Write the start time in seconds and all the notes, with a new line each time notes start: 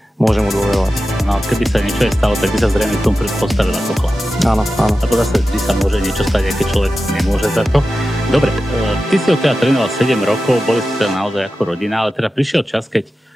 0.27 A1 C3 G3 A3 C4 E4 G4 A4 E5, kick, closed hi-hat, shaker
0.39 closed hi-hat
0.50 open hi-hat, shaker
0.62 A1 C4 E4 G4 A4 A5, closed hi-hat, shaker
0.73 kick, snare, closed hi-hat, shaker
0.85 closed hi-hat, shaker
0.97 open hi-hat, shaker
1.08 A1 C4 E4 G4 A4 D5, closed hi-hat, shaker
1.20 kick, closed hi-hat, shaker
1.31 closed hi-hat, shaker
1.43 A1 C4 E4 G4 A4 E5, open hi-hat, shaker
1.54 closed hi-hat, shaker
1.66 kick, snare, closed hi-hat, shaker
1.77 A1 C4 E4 G4 A4 D5, closed hi-hat, shaker
1.89 open hi-hat, shaker
2.00 closed hi-hat, shaker
2.12 A1 C4 D4 E4 G4 A4 E5, kick, closed hi-hat, shaker
2.23 closed hi-hat
2.35 open hi-hat, shaker
2.46 A1 C4 E4 G4 A4 A5, closed hi-hat, shaker
2.58 kick, snare, closed hi-hat, shaker
2.70 closed hi-hat, shaker
2.81 open hi-hat, shaker
2.93 A1 C4 E4 G4 A4 D5, closed hi-hat, shaker
3.04 kick, closed hi-hat, shaker
3.16 closed hi-hat, shaker
3.27 A1 C4 E4 G4 A4 E5, open hi-hat, shaker
3.39 closed hi-hat, shaker
3.50 kick, snare, closed hi-hat, shaker
3.62 A2 C4 E4 G4 A4 D5, closed hi-hat, shaker
3.74 open hi-hat, shaker
3.85 closed hi-hat, shaker
3.96 B1 D3 F3 B3 F4 B4 D5, kick, closed hi-hat, shaker
4.08 closed hi-hat
4.20 open hi-hat, shaker
4.31 B1 F4 B4 F5, closed hi-hat, shaker
4.43 kick, snare, closed hi-hat, shaker
4.54 closed hi-hat, shaker
4.66 open hi-hat, shaker
4.77 B1 F4 B4 D5, closed hi-hat, shaker
4.89 kick, closed hi-hat, shaker
5.00 closed hi-hat, shaker
5.12 B1 F4 B4 D5, open hi-hat, shaker
5.24 closed hi-hat, shaker
5.35 kick, snare, closed hi-hat, shaker
5.47 B1 F4 B4 D5, closed hi-hat, shaker
5.58 open hi-hat, shaker
5.70 closed hi-hat, shaker
5.81 E1 E3 G3 G4 B4 E5, kick, closed hi-hat, shaker
5.93 closed hi-hat
6.04 open hi-hat, shaker
6.16 E1 G4 B4 A5, closed hi-hat, shaker
6.27 kick, snare, closed hi-hat, shaker
6.39 closed hi-hat, shaker
6.50 snare, open hi-hat, shaker
6.62 E1 G4 B4 D5, closed hi-hat, shaker
6.73 kick, closed hi-hat, shaker
6.85 closed hi-hat, shaker
6.97 open hi-hat, shaker
7.08 E2 G4 B4 G5, closed hi-hat, shaker
7.19 kick, snare, closed hi-hat, shaker
7.31 closed hi-hat, shaker
7.43 E2 G4 B4 A5, open hi-hat, shaker
7.54 closed hi-hat, shaker
7.66 A1 E3 A3 C4 E4 G4 A4 E5, kick
8.58 cross-stick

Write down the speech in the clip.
môže mu dôverovať. No, keby sa niečo aj stalo, tak by sa zrejme k tomu postavil ako chlap. Áno, áno. Lebo zase vždy sa môže niečo stať, aj keď človek nemôže za to. Dobre, e, ty si ho teda trénoval 7 rokov, boli ste teda naozaj ako rodina, ale teda prišiel čas, keď